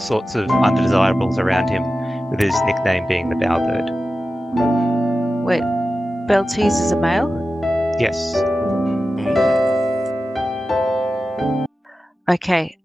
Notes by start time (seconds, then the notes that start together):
Already playing: G2 F3 G3 A3 B3 A4 B4 D5 F5 G5 A5
0.46 C3 G3 C6
0.52 B3 E5 G5
0.56 E4
1.52 E5 A5
2.49 A#5 B5
2.54 E5 G5
3.23 B3 E4
3.55 B4 E5 G5
4.52 B2 F3
4.57 A3 D5 F5 A5
4.63 D4
5.60 F5
6.29 G5
6.61 E2 E3 G#3 D4 B4 D5 G#5
7.63 E5
8.33 G4 B4 D5
8.61 A2 G3
8.71 C4
9.25 D5
9.36 G4 C5 E5
10.35 G5
10.69 C5 E5 A5
11.37 D3 A3 C4 G5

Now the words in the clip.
sorts of undesirables around him, with his nickname being the Bowbird. Wait, Beltees is a male. Yes. Mm. Okay.